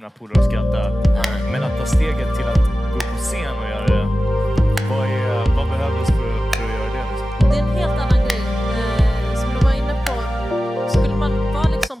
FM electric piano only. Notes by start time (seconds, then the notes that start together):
0.33 A#2 G3 C5
0.38 D5
3.86 G#2 G3 A#4
3.91 C5
7.39 A#2 G3 C5
7.44 C#5
7.50 D5
10.07 F5
10.51 F4 D5
10.76 C5
10.92 G#2 G3 A#4
10.97 C5